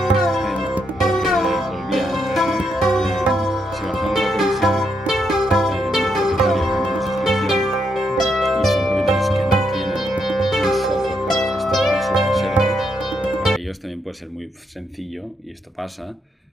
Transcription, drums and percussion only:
0.10 tabla na loud
0.10 tabla ge medium
0.56 tabla te medium
0.67 tabla te medium
0.77 tabla ke medium
0.89 tabla te medium
1.00 tabla tin medium
1.00 tabla ge medium
1.44 tabla na medium
1.92 tabla tin medium
2.36 tabla te medium
2.48 tabla te medium
2.60 tabla ke medium
2.71 tabla te medium
2.82 tabla na medium
2.82 tabla ge medium
3.05 tabla ge medium
3.26 tabla na loud
3.26 tabla ge loud
3.72 tabla te medium
3.84 tabla te medium
3.94 tabla ke medium
4.06 tabla te medium
4.17 tabla te medium
4.41 tabla te medium
4.63 tabla na medium
4.63 tabla ge medium
5.06 tabla te medium
5.30 tabla te medium
5.51 tabla na medium
5.51 tabla ge medium
5.96 tabla te medium
6.18 tabla te medium
6.40 tabla na loud
6.40 tabla ge loud
6.85 tabla te medium
6.96 tabla te medium
7.07 tabla ke medium
7.18 tabla te medium
7.29 tabla tin medium
7.29 tabla ge medium
7.51 tabla na medium
7.73 tabla na medium
8.18 tabla tin medium
8.64 tabla tin medium
8.64 tabla ge medium
9.08 tabla na medium
9.08 tabla ge medium
9.30 tabla ge medium
9.52 tabla na loud
9.52 tabla ge loud
9.96 tabla te medium
10.07 tabla te medium
10.18 tabla ke medium
10.30 tabla te medium
10.40 tabla tin medium
10.40 tabla ge medium
10.84 tabla na medium
11.28 tabla tin medium
11.71 tabla tin medium
11.71 tabla ge medium
12.15 tabla na medium
12.15 tabla ge medium
12.36 tabla ge soft
12.57 tabla na loud
12.57 tabla ge medium
13.01 tabla te medium
13.12 tabla te medium
13.24 tabla ke medium
13.34 tabla te medium
13.45 tabla tin medium
13.45 tabla ge medium

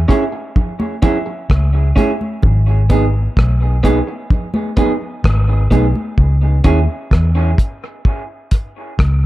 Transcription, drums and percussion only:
0.09 kick medium
0.09 closed hi-hat medium
0.56 kick loud
0.56 low conga medium
0.80 high conga medium
1.02 kick medium
1.02 closed hi-hat medium
1.02 low conga medium
1.50 kick loud
1.50 cross-stick loud
1.50 high conga soft
1.97 kick medium
1.97 closed hi-hat medium
1.97 high conga medium
2.21 high conga soft
2.43 kick loud
2.43 low conga medium
2.90 kick medium
2.90 closed hi-hat medium
2.90 low conga medium
3.37 kick loud
3.37 cross-stick loud
3.37 high conga soft
3.84 kick medium
3.84 closed hi-hat medium
4.30 kick loud
4.30 low conga medium
4.54 high conga medium
4.77 kick loud
4.77 closed hi-hat medium
4.77 low conga medium
5.24 kick loud
5.24 cross-stick loud
5.24 high conga soft
5.71 kick medium
5.71 closed hi-hat medium
5.71 high conga medium
5.95 high conga medium
6.18 kick loud
6.64 kick medium
6.64 closed hi-hat medium
7.11 kick loud
7.11 cross-stick loud
7.58 kick loud
7.58 closed hi-hat medium
8.05 kick loud
8.51 kick medium
8.51 closed hi-hat medium
8.99 kick loud
8.99 cross-stick loud

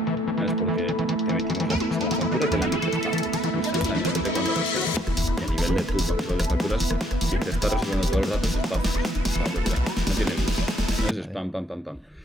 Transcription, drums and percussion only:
0.07 closed hi-hat medium
0.17 closed hi-hat medium
0.37 closed hi-hat medium
0.48 closed hi-hat medium
0.58 closed hi-hat medium
0.78 closed hi-hat medium
0.88 closed hi-hat medium
0.99 closed hi-hat medium
1.09 closed hi-hat medium
1.19 closed hi-hat medium
1.29 closed hi-hat soft
1.39 closed hi-hat medium
1.50 closed hi-hat soft
1.55 closed hi-hat medium
1.60 closed hi-hat medium
1.70 closed hi-hat medium
1.80 closed hi-hat soft
2.01 closed hi-hat soft
2.11 closed hi-hat medium
2.21 closed hi-hat medium
2.42 closed hi-hat soft
2.52 closed hi-hat medium
2.62 closed hi-hat medium
2.72 closed hi-hat medium
2.82 closed hi-hat medium
2.93 closed hi-hat soft
3.03 closed hi-hat medium
3.13 closed hi-hat soft
3.18 closed hi-hat medium
3.23 closed hi-hat medium
3.33 closed hi-hat medium
3.44 closed hi-hat soft
3.64 closed hi-hat soft
3.74 closed hi-hat medium
3.84 closed hi-hat soft
4.05 closed hi-hat soft
4.15 closed hi-hat medium
4.25 closed hi-hat soft
4.35 closed hi-hat medium
4.46 closed hi-hat soft
4.56 closed hi-hat soft
4.66 closed hi-hat soft
4.76 closed hi-hat soft
4.81 closed hi-hat medium
4.86 closed hi-hat medium
4.97 kick loud
4.97 snare soft
4.97 closed hi-hat medium
5.07 cross-stick soft
5.07 closed hi-hat medium
5.17 open hi-hat loud
5.27 closed hi-hat medium
5.37 kick loud
5.37 cross-stick medium
5.37 snare soft
5.37 closed hi-hat medium
5.48 closed hi-hat medium
5.58 cross-stick soft
5.58 open hi-hat loud
5.68 closed hi-hat medium
5.78 kick loud
5.78 snare medium
5.78 closed hi-hat medium
5.88 cross-stick medium
5.88 closed hi-hat medium
5.99 open hi-hat loud
6.09 cross-stick soft
6.09 closed hi-hat medium
6.19 kick loud
6.19 snare medium
6.19 closed hi-hat soft
6.29 closed hi-hat medium
6.39 cross-stick medium
6.39 open hi-hat loud
6.45 closed hi-hat medium
6.50 closed hi-hat medium
6.60 kick loud
6.60 cross-stick soft
6.60 snare medium
6.60 closed hi-hat medium
6.70 closed hi-hat medium
6.80 open hi-hat loud
6.90 cross-stick medium
6.90 closed hi-hat medium
7.01 kick loud
7.01 snare medium
7.01 closed hi-hat medium
7.11 cross-stick soft
7.11 closed hi-hat medium
7.21 open hi-hat loud
7.31 closed hi-hat medium
7.42 kick loud
7.42 cross-stick medium
7.42 snare medium
7.42 closed hi-hat medium
7.52 closed hi-hat medium
7.62 cross-stick soft
7.62 open hi-hat loud
7.72 closed hi-hat medium
7.82 kick loud
7.82 snare medium
7.82 closed hi-hat soft
7.93 cross-stick medium
7.93 closed hi-hat medium
8.03 open hi-hat loud
8.08 closed hi-hat medium
8.13 cross-stick soft
8.13 closed hi-hat medium
8.23 kick loud
8.23 snare medium
8.23 closed hi-hat medium
8.33 closed hi-hat medium
8.44 snare medium
8.44 open hi-hat loud
8.54 closed hi-hat medium
8.64 kick loud
8.64 snare medium
8.64 closed hi-hat medium
8.74 closed hi-hat medium
8.84 snare medium
8.84 open hi-hat loud
8.95 closed hi-hat medium
9.05 kick loud
9.05 snare medium
9.05 closed hi-hat medium
9.15 closed hi-hat medium
9.25 snare medium
9.25 open hi-hat loud
9.35 closed hi-hat medium
9.46 kick loud
9.46 snare medium
9.46 closed hi-hat soft
9.56 closed hi-hat medium
9.66 snare medium
9.66 open hi-hat loud
9.71 closed hi-hat medium
9.76 closed hi-hat medium
9.86 kick loud
9.86 snare medium
9.86 closed hi-hat medium
9.97 snare medium
9.97 closed hi-hat medium
10.07 snare loud
10.07 open hi-hat loud
10.17 snare medium
10.17 closed hi-hat medium
10.27 kick loud
10.27 snare medium
10.27 closed hi-hat medium
10.37 snare medium
10.37 closed hi-hat medium
10.48 snare loud
10.48 open hi-hat loud
10.58 snare medium
10.58 closed hi-hat medium
10.68 kick loud
10.68 snare loud
10.68 closed hi-hat medium
10.78 snare medium
10.78 closed hi-hat medium
10.88 snare loud
10.88 open hi-hat loud
10.99 snare loud

